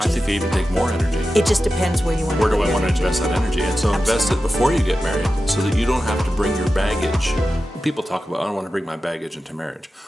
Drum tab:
RD |x---x---x---x---|x---x---x---x---|x---x---x---x---|x---x---x---x---|
HH |xxoxxxoxxxoxxxox|xxoxxxoxxxoxxxox|xxoxxxoxxxoxxxox|xxoxxxooxxoxxx--|
SH |xx-xxx-xxx-xxx-x|xx-xxx-xxx-xxx-x|xx-xxx-xxx-xxx-x|xx-xxx-xxx-xxx--|
CP |----x-------x---|----x-------x---|----x-------x---|----x-------x---|
SD |------r--------r|-----------r--r-|------r--------r|-----------r----|
BD |o---o---o---o---|o---o---o---o---|o---o---o---o---|o---o---o---o-o-|

RD |----------------|
HH |----------------|
SH |----------------|
CP |----------------|
SD |----------------|
BD |----------------|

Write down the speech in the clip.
I energy. think they even take more energy. it just depends where you want to Where to do I want to invest that energy? And so invest it before you get married so that you don't have to bring your baggage people talk about, I don't want to bring my baggage into marriage.